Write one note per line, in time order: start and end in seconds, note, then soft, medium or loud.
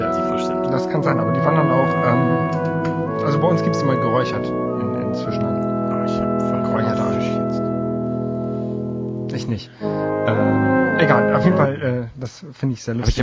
0.00 0.71 E2 soft
0.00 0.98 F#3 medium
0.00 0.71 B3 medium
0.00 0.98 E4 medium
0.00 0.75 E5 medium
1.01 3.10 G#1 medium
1.01 3.04 E3 medium
1.01 3.09 B3 medium
1.01 3.04 E4 medium
1.01 2.57 C#5 medium
2.55 3.08 B4 medium
3.07 4.13 A1 soft
3.07 4.16 E3 soft
3.07 4.13 A3 medium
3.07 4.12 E4 soft
3.07 4.67 C#5 medium
4.13 5.25 B1 soft
4.13 5.25 B2 soft
4.13 5.27 A3 soft
4.13 5.08 D#4 soft
4.68 5.26 D#5 soft
5.24 9.48 E2 soft
5.24 9.45 B2 soft
5.24 9.49 G#3 soft
5.24 9.45 E4 soft
5.24 8.68 E5 medium
9.81 11.66 G#1 medium
9.81 10.38 D#3 medium
9.81 10.39 G#3 medium
9.81 10.87 D#4 soft
9.81 11.46 C5 medium
10.36 10.91 F#3 medium
10.36 10.93 C4 medium
10.91 11.66 G#3 medium
10.91 11.48 G#3 medium
10.91 11.66 C4 medium
11.45 11.66 F#3 medium
11.45 11.66 C#5 medium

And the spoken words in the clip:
wenn sie frisch sind. Das kann sein, aber die wandern auch. Ähm, also bei uns gibt's die mal geräuchert in, in Zwischenland. Ah, ich habe voll Bock Geräucherter auf. Fisch jetzt. Ich nicht. Ähm, egal, auf jeden Fall, äh, das finde ich sehr Habe ich lustig.